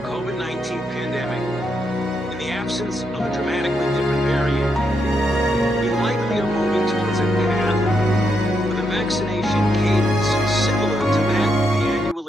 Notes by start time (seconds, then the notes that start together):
Already playing: G#4
0.04 B1 B2 D#3 F#3 B3 D#4 F#4 B4 D#5
0.31 B4
0.45 G#3 B3
0.58 A#4
0.83 F#3 G#3 B4 D#5
1.10 D#5
1.22 F3 F4 G#4 C#5 F5
1.37 B4
1.62 F#2 D#3 F#3 F#4 B4 F#5
1.89 B4
2.01 B3
2.15 A#4
2.40 D#3 D#4 B4
2.67 D#5
2.79 D#4 F#4 D#5
2.93 B4
3.17 C#2 C#3 F3 F4 G#4 F5
3.46 G#4
3.58 G#3
3.72 F#4
3.96 G#3 D#4 G#4
4.24 C#5
4.36 F#3 C#5
4.52 G#4
4.76 G#2 F3 A#3 C#4 A#4 C#5 F5 A#5
5.04 G#4
5.15 G#3 D#5
5.30 F#4
5.53 A#1 A#2 C#4 D#4 G#4 C#5
5.80 C#5
5.91 G#3 G#4 A#4 G#5
5.95 C#4 B4
6.07 G#4
6.31 G#1 G#2 D#3 G#3 D#4 F#4 B4 D#5
6.58 F#4
6.71 F#3
6.84 F4
7.08 F#3 B3 D#4 F4 A#4
7.37 B4
7.47 F4 G#4 B4 F5
7.51 F4 G#4
7.62 F#4
7.86 D#3 F#3 D#4 F#4 B4 D#5 F#5
8.14 F#4
8.26 F#3 C#5
8.39 F4
8.63 D#3 B3 D#4 F#4 B4
8.91 B4
9.04 B4 D#5
9.17 F#4
9.42 G#1 G#2 D#3 G#3 C#4 F4 G#4 C#5 F5 G#5
9.62 F3 D#4 F4
9.69 F4
9.81 D#3 F3 C#4 F4 D#5
9.95 D#4
10.02 F3 D#4 F4
10.20 G#1 G#2 D#3 C#4 D#4 F4
10.41 F3 D#4 F4
10.47 C#5
10.61 D#3 C#4 F4 C#5
10.74 F4
10.81 F3 D#4 F4
11.00 G#1 G#2 D#3 C#4 F4 C#5 F5 C#6
11.22 F3 D#4 F4
11.27 F4
11.40 D#3 F3 C#4 F4 D#5
11.53 D#4
11.60 F3 D#4 F4
11.78 G#1 G#2 D#3 C#4 F4 F5
11.98 F3 D#4 F4
12.05 C#5